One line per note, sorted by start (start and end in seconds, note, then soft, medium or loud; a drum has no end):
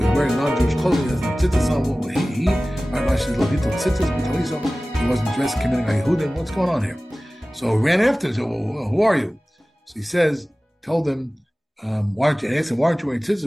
0.00 0.23 B1 medium
0.00 1.49 A#3 medium
0.00 1.49 C#4 soft
0.00 0.19 D#4 medium
0.00 1.50 D#4 medium
0.00 0.16 F#4 medium
0.00 1.49 F#4 medium
0.00 0.15 A#4 medium
0.00 0.50 A#4 medium
0.00 1.55 B4 medium
0.00 1.56 C#5 medium
0.00 1.49 D#5 medium
0.00 0.16 F#5 medium
0.00 1.49 A#5 medium
0.09 0.30 F#4 medium
0.15 muted clean electric guitar stroke soft
0.15 closed hi-hat soft
0.29 0.46 G#4 medium
0.29 muted clean electric guitar stroke soft
0.29 snare soft
0.29 closed hi-hat loud
0.29 muted conga soft
0.45 0.59 D#4 medium
0.45 0.59 F#4 medium
0.45 0.50 A4 medium
0.45 0.59 A#4 medium
0.45 0.59 D#5 medium
0.45 muted fingered electric bass stroke soft
0.45 closed hi-hat medium
0.50 0.79 A#4 medium
0.60 0.85 D#2 medium
0.60 muted clean electric guitar stroke soft
0.60 kick medium
0.60 closed hi-hat medium
0.60 muted conga medium
0.78 muted clean electric guitar stroke soft
0.78 closed hi-hat medium
0.92 muted fingered electric bass stroke soft
0.92 snare loud
0.92 high conga medium
1.08 1.20 C#2 medium
1.08 muted clean electric guitar stroke soft
1.08 closed hi-hat medium
1.21 1.43 D#4 medium
1.21 1.40 F#4 medium
1.21 1.39 A#4 medium
1.21 1.39 D#5 medium
1.21 closed hi-hat medium
1.21 high conga medium
1.40 1.51 F#1 medium
1.40 muted clean electric guitar stroke soft
1.40 kick medium
1.40 closed hi-hat medium
1.52 1.93 G#1 loud
1.52 1.69 G#3 medium
1.52 2.42 A#3 medium
1.52 1.68 B3 medium
1.52 2.43 B3 soft
1.52 1.82 D#4 medium
1.52 1.69 D#4 medium
1.52 1.82 F#4 medium
1.52 2.43 F#4 medium
1.52 1.83 B4 medium
1.52 1.83 D#5 medium
1.52 kick loud
1.52 closed hi-hat medium
1.52 muted conga soft
1.70 closed hi-hat medium
1.84 closed hi-hat medium
2.02 muted clean electric guitar stroke soft
2.02 closed hi-hat medium
2.15 muted clean electric guitar stroke soft
2.15 snare loud
2.15 high conga medium
2.34 muted clean electric guitar stroke soft
2.34 closed hi-hat medium
2.46 3.36 F#1 medium
2.46 2.93 G#3 medium
2.46 2.93 B3 medium
2.46 2.93 D#4 medium
2.46 2.68 D#4 medium
2.46 2.65 F#4 medium
2.46 2.64 B4 medium
2.46 2.95 D#5 medium
2.46 2.65 F#5 medium
2.46 kick loud
2.46 open hi-hat medium
2.64 muted clean electric guitar stroke soft
2.64 closed hi-hat soft
2.77 6.45 G#4 medium
2.77 6.45 F#5 medium
2.77 6.45 B5 medium
2.77 muted clean electric guitar stroke soft
2.77 snare soft
2.77 closed hi-hat medium
2.77 muted conga soft
2.95 3.07 D#4 medium
2.95 3.08 F#4 medium
2.95 3.08 B4 medium
2.95 3.09 D#5 medium
2.95 closed hi-hat medium
2.99 3.20 C#5 medium
3.08 muted clean electric guitar stroke soft
3.08 kick medium
3.08 closed hi-hat medium
3.08 muted conga medium
3.20 3.41 B4 medium
3.27 muted clean electric guitar stroke soft
3.27 closed hi-hat medium
3.39 3.62 D#5 medium
3.39 snare loud
3.39 high conga medium
3.57 3.68 A#1 medium
3.57 muted clean electric guitar stroke soft
3.57 kick medium
3.57 closed hi-hat medium
3.62 3.67 C#5 medium
3.70 3.93 D#4 medium
3.70 3.89 F#4 medium
3.70 3.89 B4 medium
3.70 3.88 D#5 medium
3.70 closed hi-hat medium
3.70 high conga medium
3.82 4.01 B4 medium
3.88 3.99 F#1 medium
3.88 muted clean electric guitar stroke soft
3.88 kick medium
3.88 closed hi-hat medium
4.00 4.41 G#1 loud
4.00 4.17 G#3 medium
4.00 4.44 A#3 medium
4.00 4.17 B3 medium
4.00 4.45 B3 soft
4.00 4.17 D#4 medium
4.00 4.30 D#4 medium
4.00 4.31 F#4 medium
4.00 4.45 F#4 medium
4.00 4.31 B4 medium
4.00 4.23 D#5 loud
4.00 4.31 D#5 medium
4.00 kick loud
4.00 closed hi-hat medium
4.00 muted conga medium
4.19 closed hi-hat medium
4.24 4.52 F#5 medium
4.33 closed hi-hat medium
4.33 muted conga soft
4.51 muted clean electric guitar stroke soft
4.51 closed hi-hat medium
4.63 muted clean electric guitar stroke soft
4.63 snare loud
4.63 high conga medium
4.82 muted clean electric guitar stroke soft
4.82 closed hi-hat medium
4.94 5.19 G#1 medium
4.94 5.41 G#3 medium
4.94 5.41 B3 medium
4.94 5.15 D#4 medium
4.94 5.41 D#4 medium
4.94 5.13 F#4 medium
4.94 5.12 B4 medium
4.94 5.12 F#5 medium
4.94 kick loud
4.94 closed hi-hat medium
5.12 muted clean electric guitar stroke soft
5.12 closed hi-hat soft
5.25 5.44 G#5 loud
5.25 muted clean electric guitar stroke soft
5.25 snare soft
5.25 closed hi-hat loud
5.25 muted conga soft
5.43 5.55 D#4 medium
5.43 5.56 F#4 medium
5.43 5.56 B4 medium
5.43 5.57 D#5 medium
5.43 5.57 F#5 medium
5.43 muted fingered electric bass stroke soft
5.43 closed hi-hat medium
5.56 5.81 B1 medium
5.56 5.75 E5 loud
5.56 muted clean electric guitar stroke soft
5.56 kick medium
5.56 closed hi-hat medium
5.56 muted conga medium
5.74 5.88 D#5 medium
5.74 muted clean electric guitar stroke soft
5.74 closed hi-hat medium
5.87 6.06 C#5 medium
5.87 muted fingered electric bass stroke soft
5.87 snare loud
5.87 high conga medium
6.05 6.16 A#1 medium
6.05 6.19 B4 medium
6.05 muted clean electric guitar stroke soft
6.05 closed hi-hat medium
6.18 6.39 D#4 medium
6.18 6.36 F#4 medium
6.18 6.47 A#4 medium
6.18 6.35 B4 medium
6.18 6.34 D#5 medium
6.18 closed hi-hat medium
6.18 high conga medium
6.36 6.47 A#1 medium
6.36 muted clean electric guitar stroke soft
6.36 kick loud
6.36 closed hi-hat medium
6.48 6.88 B1 loud
6.48 6.64 D#3 medium
6.48 6.64 B3 medium
6.48 6.77 D#4 medium
6.48 6.64 D#4 medium
6.48 6.78 F#4 medium
6.48 8.93 F#4 medium
6.48 6.78 A#4 medium
6.48 6.78 D#5 medium
6.48 8.93 D#5 medium
6.48 8.93 B5 loud
6.48 kick loud
6.48 closed hi-hat medium
6.48 muted conga medium
6.66 closed hi-hat medium
6.80 8.93 B3 medium
6.80 7.72 C#4 medium
6.80 7.73 D#4 medium
6.80 closed hi-hat medium
6.98 muted clean electric guitar stroke soft
6.98 closed hi-hat medium
7.10 muted clean electric guitar stroke soft
7.10 snare loud
7.10 high conga medium
7.28 muted clean electric guitar stroke soft
7.28 closed hi-hat medium
7.41 8.31 A#1 medium
7.41 7.88 D#3 medium
7.41 7.88 B3 medium
7.41 7.64 D#4 medium
7.41 7.88 D#4 medium
7.41 7.59 F#4 medium
7.41 7.59 A#4 medium
7.41 7.74 D#5 medium
7.41 7.59 F#5 medium
7.41 kick loud
7.41 closed hi-hat medium
7.59 muted clean electric guitar stroke soft
7.59 closed hi-hat medium
7.73 8.01 A#3 medium
7.73 8.01 C#4 soft
7.73 8.01 D#4 medium
7.73 7.92 B4 medium
7.73 muted clean electric guitar stroke soft
7.73 snare soft
7.73 closed hi-hat loud
7.73 muted conga medium
7.90 8.03 D#5 medium
7.90 closed hi-hat medium
8.03 8.21 D#4 medium
8.03 8.21 F#4 medium
8.03 8.21 A#4 medium
8.03 8.21 D#5 loud
8.03 8.21 D#5 medium
8.03 kick medium
8.03 closed hi-hat medium
8.03 muted conga medium
8.21 8.36 F#5 loud
8.21 muted clean electric guitar stroke medium
8.21 closed hi-hat medium
8.35 8.54 D#5 loud
8.35 muted fingered electric bass stroke soft
8.35 snare loud
8.35 high conga medium
8.52 8.63 B1 medium
8.52 9.11 B4 medium
8.52 muted clean electric guitar stroke soft
8.52 kick medium
8.52 closed hi-hat medium
8.65 8.86 D#4 medium
8.65 8.83 F#4 medium
8.65 8.83 A#4 medium
8.65 8.82 D#5 medium
8.65 closed hi-hat medium
8.65 high conga medium
8.83 8.94 F#1 medium
8.83 muted clean electric guitar stroke soft
8.83 kick loud
8.83 closed hi-hat medium
8.96 9.36 G#1 loud
8.96 9.12 G#3 medium
8.96 9.25 B3 medium
8.96 9.12 B3 medium
8.96 11.40 D#4 medium
8.96 9.12 D#4 medium
8.96 9.25 F#4 medium
8.96 9.26 G#4 medium
8.96 11.40 B4 medium
8.96 9.26 D#5 medium
8.96 11.40 G#5 loud
8.96 kick loud
8.96 closed hi-hat medium
8.96 muted conga soft
9.14 closed hi-hat medium
9.28 closed hi-hat medium
9.28 muted conga soft
9.45 muted clean electric guitar stroke soft
9.45 closed hi-hat medium
9.58 10.02 G#5 loud
9.58 muted clean electric guitar stroke soft
9.58 snare loud
9.58 high conga medium
9.76 muted clean electric guitar stroke soft
9.76 closed hi-hat medium
9.89 10.14 G#1 medium
9.89 10.36 G#3 medium
9.89 10.10 B3 medium
9.89 10.78 B3 medium
9.89 10.36 B3 medium
9.89 10.36 D#4 loud
9.89 10.08 F#4 medium
9.89 10.79 F#4 medium
9.89 10.07 G#4 medium
9.89 10.78 A#4 medium
9.89 10.07 F#5 medium
9.89 kick loud
9.89 closed hi-hat medium
9.89 low conga medium
10.01 10.22 F#5 loud
10.06 muted clean electric guitar stroke soft
10.06 closed hi-hat medium
10.20 10.42 D#5 loud
10.20 muted clean electric guitar stroke soft
10.20 snare soft
10.20 closed hi-hat loud
10.20 muted conga soft
10.38 10.49 B1 medium
10.38 10.51 B3 medium
10.38 10.52 F#4 medium
10.38 10.52 G#4 medium
10.38 10.53 D#5 medium
10.38 closed hi-hat medium
10.42 10.63 C#5 medium
10.51 10.70 A#1 medium
10.51 kick medium
10.51 closed hi-hat medium
10.51 muted conga medium
10.62 10.81 B4 medium
10.69 10.94 G#1 medium
10.69 muted clean electric guitar stroke soft
10.69 closed hi-hat medium
10.82 11.40 G#4 medium
10.82 snare loud
10.82 high conga medium
11.00 11.11 B1 loud
11.00 muted clean electric guitar stroke soft
11.00 closed hi-hat medium
11.13 11.38 F#1 medium
11.13 11.35 B3 medium
11.13 11.32 F#4 medium
11.13 11.32 G#4 medium
11.13 11.31 D#5 medium
11.13 closed hi-hat medium
11.13 high conga medium
11.31 muted clean electric guitar stroke soft
11.31 kick loud
11.31 closed hi-hat medium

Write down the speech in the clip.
He's wearing non-Jewish clothing. He doesn't have tzitzis on. Well, he he right? Rashi says lohito tzitzis betaliso. He wasn't dressed committing ayehudim. What's going on here? So he ran after him. Said, well, who are you? So he says, told him, um, why aren't you, and asked him, why aren't you wearing tzitzis?